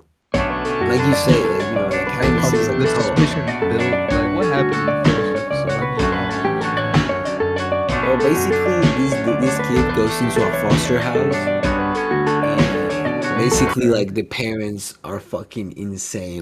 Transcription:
0.34 picked electric bass B1, clean electric guitar B2 D3 A3 C#4 C#5, kick, closed hi-hat
0.39 clean electric guitar D4
0.50 clean electric guitar B4
0.65 clean electric guitar A4, closed hi-hat
0.69 clean electric guitar C#4
0.80 picked electric bass F#2, clean electric guitar F#4
0.97 clean electric guitar D3 D4 A4, closed hi-hat
1.13 clean electric guitar D5
1.28 picked electric bass B1, clean electric guitar C#4 C#5, kick, snare, closed hi-hat
1.45 clean electric guitar A4
1.59 clean electric guitar F#2 C#5, closed hi-hat
1.74 picked electric bass B1, clean electric guitar D5
1.91 clean electric guitar D4 C#5, closed hi-hat
2.07 clean electric guitar B4
2.22 picked electric bass E2, clean electric guitar E2 D4 A4, kick, closed hi-hat
2.38 clean electric guitar B4
2.53 clean electric guitar A3 A4, closed hi-hat
2.69 picked electric bass B1, clean electric guitar G4
2.84 clean electric guitar E3 D4 A4, closed hi-hat
3.00 clean electric guitar C#5
3.16 picked electric bass E2, clean electric guitar A3 B4, kick, snare, closed hi-hat
3.31 clean electric guitar C#5
3.47 clean electric guitar B2 D5, closed hi-hat
3.62 picked electric bass F#2, clean electric guitar A4
3.78 clean electric guitar D4 C#5, closed hi-hat
3.92 clean electric guitar D5
4.08 picked electric bass G2, clean electric guitar G2 F#4 C#5, kick, closed hi-hat
4.26 clean electric guitar B4
4.41 clean electric guitar C#4 A4, closed hi-hat
4.57 picked electric bass D2, clean electric guitar F#4
4.72 clean electric guitar F#4 A4, closed hi-hat
4.88 clean electric guitar D5
5.03 picked electric bass G2, clean electric guitar C#4 C#5, kick, snare, closed hi-hat
5.18 clean electric guitar A4
5.35 clean electric guitar C#5, closed hi-hat
5.50 picked electric bass C#2, clean electric guitar D5
5.67 clean electric guitar F#4 C#5, closed hi-hat
5.82 clean electric guitar B4
5.97 picked electric bass F#2, clean electric guitar F#2 D3 A3 A4, kick, closed hi-hat
6.02 clean electric guitar C#4 F#4
6.12 clean electric guitar B4
6.29 clean electric guitar C#4 A4, closed hi-hat
6.45 picked electric bass A1, clean electric guitar G4
6.61 clean electric guitar D3 F#4 A4, closed hi-hat
6.77 clean electric guitar C#5
6.93 picked electric bass F#2, clean electric guitar C#4 B4, kick, snare, closed hi-hat
7.09 clean electric guitar C#5
7.25 clean electric guitar F#2 D5, closed hi-hat
7.40 picked electric bass F#2, clean electric guitar A4
7.56 clean electric guitar F#4 C#5, closed hi-hat
7.72 clean electric guitar D5
7.87 picked electric bass B1, clean electric guitar B2 D3 C#5, kick, closed hi-hat
7.92 clean electric guitar A3 C#4 D4
8.03 clean electric guitar B4
8.20 clean electric guitar C#4 A4, closed hi-hat
8.35 picked electric bass F#2, clean electric guitar F#4
8.50 clean electric guitar D3 D4 A4, closed hi-hat
8.66 clean electric guitar D5
8.80 picked electric bass B1, clean electric guitar C#4 C#5, kick, snare, closed hi-hat
8.96 clean electric guitar A4
9.12 clean electric guitar F#2 C#5, closed hi-hat
9.27 picked electric bass D2, clean electric guitar D5
9.43 clean electric guitar C#5, closed hi-hat
9.47 clean electric guitar D4
9.59 clean electric guitar B4
9.74 clean electric guitar E2 D4 A4, picked electric bass E2, kick, closed hi-hat
9.89 clean electric guitar B4
10.05 clean electric guitar A4, closed hi-hat
10.09 clean electric guitar A3
10.21 picked electric bass B1, clean electric guitar G4
10.36 clean electric guitar E3 A4, closed hi-hat
10.41 clean electric guitar D4
10.53 clean electric guitar C#5
10.69 picked electric bass E2, clean electric guitar A3 B4, kick, snare, closed hi-hat
10.85 clean electric guitar C#5
11.00 clean electric guitar B2 D5, closed hi-hat
11.15 picked electric bass G2, clean electric guitar A4
11.31 clean electric guitar D4 C#5, closed hi-hat
11.47 clean electric guitar D5
11.63 clean electric guitar G2 D3 B3 C#4 F#4 C#5, picked electric bass G2, kick, closed hi-hat
11.79 clean electric guitar B4
11.95 clean electric guitar C#4 A4, closed hi-hat
12.11 picked electric bass D2, clean electric guitar F#4
12.26 clean electric guitar D3 F#4 A4, closed hi-hat
12.43 clean electric guitar D5
12.57 picked electric bass G2, clean electric guitar C#4 C#5, kick, snare, closed hi-hat
12.74 clean electric guitar A4
12.89 clean electric guitar D3 C#5, closed hi-hat
13.05 picked electric bass B2, clean electric guitar D5
13.21 clean electric guitar F#4 C#5, closed hi-hat
13.36 clean electric guitar B4
13.52 picked electric bass F#2, clean electric guitar F#2 A4, kick, closed hi-hat
13.56 clean electric guitar D3 A3 C#4 F#4
13.67 clean electric guitar B4

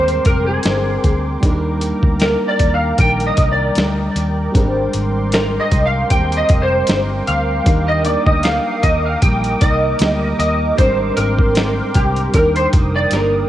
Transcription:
Already playing: fingered electric bass D#2, steel-string acoustic guitar G#2 G3 C4 D4, reed electric piano D3 G#3 C4 A#4, analog synth pad A#4 G5 C6 D6, electric slide guitar C5
0.08 closed hi-hat
0.25 fingered electric bass F1, electric slide guitar A#4, kick, closed hi-hat
0.46 electric slide guitar G#4
0.63 fingered electric bass G1, steel-string acoustic guitar C4, snare, closed hi-hat
0.68 steel-string acoustic guitar D4
1.04 fingered electric bass D2, kick, closed hi-hat
1.41 fingered electric bass D#2, reed electric piano G3 D4 D#4, steel-string acoustic guitar G3, analog synth pad A#4 G5 A#5, kick, closed hi-hat
1.45 steel-string acoustic guitar A#3 D4, reed electric piano A#4
1.81 closed hi-hat
2.03 fingered electric bass D2, kick
2.20 electric slide guitar A#4, snare, closed hi-hat
2.48 electric slide guitar D5
2.59 fingered electric bass D#2, kick, closed hi-hat
2.74 electric slide guitar F5
2.98 fingered electric bass A#1, steel-string acoustic guitar D#3 G3 A#3 D4, electric slide guitar G5, kick, closed hi-hat
3.20 closed hi-hat
3.27 electric slide guitar D#5
3.37 fingered electric bass C2, kick, closed hi-hat
3.52 electric slide guitar D5
3.75 fingered electric bass D2, steel-string acoustic guitar G3 A#3, snare, closed hi-hat
3.80 steel-string acoustic guitar D4
4.16 fingered electric bass D#2, closed hi-hat
4.52 fingered electric bass G#1, steel-string acoustic guitar G#2, reed electric piano G3 C4 D4, analog synth pad A#4 C6 D6, kick, closed hi-hat
4.56 steel-string acoustic guitar G3 C4 D4, reed electric piano A#4
4.93 fingered electric bass G#1, closed hi-hat
5.32 electric slide guitar A#4, snare, closed hi-hat
5.60 electric slide guitar D#5
5.71 fingered electric bass C2, kick, closed hi-hat
5.85 electric slide guitar F5
6.10 fingered electric bass D#2, steel-string acoustic guitar G#2 G3 C4 D4, electric slide guitar G5, kick, closed hi-hat
6.32 closed hi-hat
6.37 electric slide guitar D#5
6.49 fingered electric bass F1, kick, closed hi-hat
6.62 electric slide guitar C5
6.87 fingered electric bass G1, steel-string acoustic guitar G3 C4, snare, closed hi-hat
6.92 steel-string acoustic guitar D4
7.27 fingered electric bass D2, electric slide guitar F5, closed hi-hat
7.64 fingered electric bass D#2, steel-string acoustic guitar D#3 G3 A#3, reed electric piano G3 D4 D#4, analog synth pad D#6, kick, closed hi-hat
7.69 steel-string acoustic guitar D4, reed electric piano A#4
7.88 electric slide guitar D#5
8.04 steel-string acoustic guitar G3 A#3 D4, electric slide guitar D5, closed hi-hat
8.26 fingered electric bass D2, electric slide guitar D#5, kick
8.43 electric slide guitar F5, snare, closed hi-hat
8.83 fingered electric bass D#2, electric slide guitar D#5, kick, closed hi-hat
9.05 electric slide guitar F5
9.21 fingered electric bass A#1, steel-string acoustic guitar D#3 G3 A#3, electric slide guitar G5, kick, closed hi-hat
9.44 closed hi-hat
9.60 fingered electric bass C2, reed electric piano G3 A#3 D#4 A#4, electric slide guitar D#5, kick, closed hi-hat
9.99 fingered electric bass D2, steel-string acoustic guitar G3 A#3, snare, closed hi-hat
10.39 fingered electric bass D#2, electric slide guitar D#5, closed hi-hat
10.75 fingered electric bass G#1, steel-string acoustic guitar G#2 G3, reed electric piano G3 C4 D4, electric slide guitar C5, analog synth pad G5 C6, kick, closed hi-hat
10.81 steel-string acoustic guitar C4 D4, reed electric piano A#4
11.17 fingered electric bass G#1, electric slide guitar A#4, closed hi-hat
11.39 kick
11.55 snare, closed hi-hat
11.94 fingered electric bass C2, electric slide guitar G4, kick, closed hi-hat
12.16 closed hi-hat
12.32 fingered electric bass D#2, steel-string acoustic guitar D#3 G3, reed electric piano G3 D4 D#4, electric slide guitar A#4, analog synth pad D#6, kick, closed hi-hat
12.37 steel-string acoustic guitar A#3 D4, reed electric piano A#4
12.56 electric slide guitar C5, closed hi-hat
12.73 fingered electric bass F1, kick, closed hi-hat
12.96 electric slide guitar D5
13.11 fingered electric bass G1, steel-string acoustic guitar G3 A#3, electric slide guitar A#4, snare, closed hi-hat
13.16 steel-string acoustic guitar D4

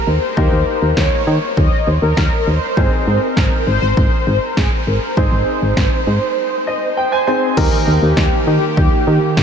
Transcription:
Already playing: grand piano A#3 D#4 G4 A#4
0.07 fm bass D#2, analog polysynth C5
0.37 fm bass D#2, grand piano A#3 D#4 G4 A#4, kick
0.52 fm bass D#2
0.82 fm bass D#2
0.97 fm bass D#2, analog polysynth C#5, kick, snare
1.27 fm bass D#3
1.57 fm bass D#2, analog polysynth D#5, kick
1.87 fm bass D#2, analog polysynth C5
2.02 fm bass D#2, analog polysynth A#4
2.17 fm bass D#2, kick, snare
2.47 fm bass D#2, analog polysynth C5
2.77 fm bass G#1, grand piano C4 D#4 G#4 C5, kick
3.07 fm bass G#2, analog polysynth C5
3.22 analog polysynth A#4
3.37 fm bass G#1, kick, snare
3.67 fm bass G#1, analog polysynth C5
3.82 fm bass G#1
3.97 fm bass G#1, kick
4.27 fm bass G#1, analog polysynth C5
4.42 analog polysynth A#4
4.57 fm bass G#1, analog polysynth G#4, kick, snare
4.87 fm bass G#1, analog polysynth A#4
5.17 fm bass G#1, grand piano C4 D#4 G#4 C5, analog polysynth C5, kick
5.32 fm bass G#1
5.62 fm bass G#1
5.77 fm bass G#1, kick, snare
6.07 fm bass G#2
6.67 grand piano D#5
6.97 analog polysynth C5, grand piano G5
7.12 grand piano G#5
7.27 grand piano C4 D#4 G#4 C5 G#5
7.57 fm bass D#2, analog synth pad D#3 A#3 G4, grand piano A#3 D#4 G4 A#4, analog polysynth A#4, kick, crash
7.87 fm bass D#2
8.02 fm bass D#2, analog polysynth G4
8.17 fm bass D#2, kick, snare
8.47 fm bass D#3, analog polysynth G4
8.77 fm bass D#2, kick
9.07 fm bass D#3
9.37 fm bass D#2, kick, snare

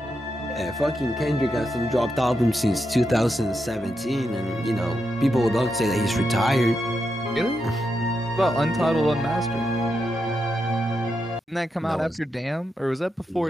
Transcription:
Already playing: harp F4 D5
0.04 double bass section D2, cello section D2 D3, violin section F4 E5 A5
0.42 cello section D3
0.81 cello section D4
1.18 cello section D3, harp E6
1.56 cello section D3
1.94 cello section D3
2.32 cello section D3, violin section F5
2.71 cello section D3
3.09 cello section D3
3.47 cello section D3
3.84 double bass section A#1, cello section A#2, violin section F4 C#5
4.23 cello section A#2
4.61 cello section A#3
4.98 cello section A#2
5.36 cello section A#2, violin section A#5
5.73 cello section A#2
6.12 cello section A#2, violin section C#6
6.50 cello section A#2
6.89 cello section A#2
7.25 cello section A#2, harp G#4, violin section C6
7.63 double bass section A#1, cello section A#2, violin section F4 C#5 A#5
8.01 cello section A#2
8.40 cello section A#3, harp F6
8.78 cello section A#2
9.15 cello section A#2, violin section G#5
9.54 cello section A#2
9.92 cello section A#2, violin section G5
10.30 cello section A#2
10.68 cello section A#2
11.06 cello section A#2, violin section F5

